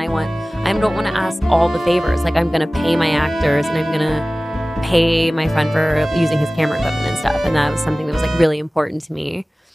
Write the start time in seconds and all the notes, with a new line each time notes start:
0.06 A1 A2 E3 G3 C#4 E4 C#5
0.53 A1 E3 G3 C#4 E4 C#5
0.75 A1 A2 E3 G3 C#4 E4 A4
1.10 F#4 D5
1.19 G3 C#4 E4 C#5
1.42 D2 D3 A3 D4 F4 D5
1.83 D2 D3 A3 D4 F4
2.06 D2 D3 A3 D4 F4
2.52 A3 D4 F4
2.73 E2 B2 E3 G#3 D4 E4 B4
3.18 E2 E3 G#3 D4 E4 B4
3.40 E2 B2 E3 G#3 D4 E4
3.63 E4 B4
3.86 E3 G#3 D4 E4
4.07 A1 A2 E3 A3 C4 E4
4.53 A1 E3 A3 C4 E4
4.75 A1 A2 E3 A3 C4 E4
5.22 A3 C4 E4
5.44 A1 A2 E3 A3 C4 E4 D5
5.49 A4
5.89 A1 E3 A3 C4 E4 C5 E5
6.11 A1 A2 E3 A3 C4 E4
6.58 A3 C4 E4 C5 E5
6.77 A1 A2 D3 A3 C4 F#4
6.81 D5 F#5
7.24 A1 D3 A3 C4 F#4 B4 D5
7.45 A1 A2 D3 A3 C4 F#4 A4 C5
7.91 A3 C4 F#4
8.13 B1 B2 D#3 A3 B3 F#4 B4 D#5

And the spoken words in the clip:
I want I don't want to ask all the favors. Like I'm going to pay my actors and I'm going to pay my friend for using his camera equipment and stuff. And that was something that was like really important to me.